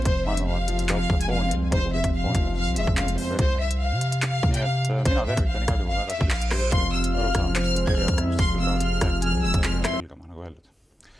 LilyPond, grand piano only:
\new Staff \with { instrumentName = "Grand piano" } { \clef bass \time 4/4 \key f \minor \tempo 4 = 144 f,8 c8 f,8 f8 f,8 aes8 f,8 c'8 | f,8 c8 f,8 f8 f,8 aes8 f,8 c'8 | r1 | r1 |
f,8 c8 f,8 f8 f,8 aes8 f,8 c'8 | f,8 c8 f,8 f8 f,8 aes8 f,8 c'8 | }